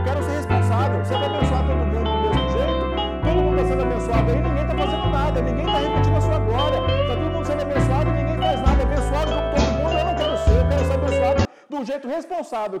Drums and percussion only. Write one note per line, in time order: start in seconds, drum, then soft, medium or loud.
8.66 kick medium
8.66 closed hi-hat medium
8.96 closed hi-hat medium
9.26 closed hi-hat medium
9.57 snare medium
9.57 closed hi-hat medium
9.88 closed hi-hat soft
10.17 closed hi-hat soft
10.47 kick medium
10.47 closed hi-hat medium
10.77 closed hi-hat soft
11.07 closed hi-hat medium
11.37 snare medium
11.37 closed hi-hat medium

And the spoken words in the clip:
quero ser responsável. Se é para abençoar todo mundo do mesmo jeito, todo mundo está sendo abençoado aí, ninguém está fazendo nada, ninguém está refletindo a sua glória. Está todo mundo sendo abençoado e ninguém faz nada. Abençoado como todo mundo, eu não quero ser, eu quero ser abençoado do jeito responsável,